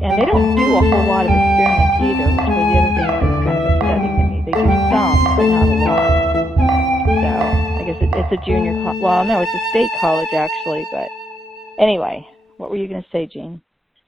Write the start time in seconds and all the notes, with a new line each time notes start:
0.09 G3 G5
0.21 bombo rim
0.32 A3 B5, bombo rim, bombo low
0.37 A5
0.44 bombo rim
0.56 C4 C6
0.80 A3 A5, bombo low
0.92 bombo rim
1.17 bombo rim
1.28 G3 G5, bombo low
1.41 bombo rim
1.66 bombo rim
1.78 bombo low
1.90 bombo rim
2.00 C4 A5
2.15 bombo rim
2.26 bombo rim, bombo low
2.39 bombo rim
2.47 G#3 G#5
2.62 bombo rim
2.74 bombo low
2.97 E3 E5
3.09 bombo rim
3.20 D3 D5, bombo rim, bombo low
3.34 bombo rim
3.45 E3 E5
3.69 bombo low
3.81 G#3 G#5, bombo rim
3.94 G3 G#5
3.98 G5
4.06 bombo rim
4.17 bombo low
4.53 A3 A5, bombo rim
4.65 G3 G5, bombo rim, bombo low
4.78 bombo rim
4.90 C4 C6
5.14 bombo low
5.26 bombo rim
5.38 A3 A5
5.50 bombo rim
5.62 bombo low
5.85 E3 E5
5.98 bombo rim
6.09 bombo rim, bombo low
6.21 bombo rim
6.34 E3 E5
6.56 C4 G#5, bombo low
6.61 G5
6.69 bombo rim
6.93 bombo rim
7.05 A3 A5, bombo rim, bombo low
7.17 bombo rim
7.29 bombo rim
7.41 bombo rim
7.53 bombo low
7.66 bombo rim
7.77 bombo rim
7.90 bombo rim
8.01 bombo low
8.13 bombo rim
8.37 bombo rim
8.49 A3 G#5, bombo low
8.62 A5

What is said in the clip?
And they don't do a whole lot of experiments either, which was the other thing that was kind of upsetting to me. They do some, but not a lot. So I guess it, it's a junior, co- well, no, it's a state college actually, but anyway, what were you going to say, Jean?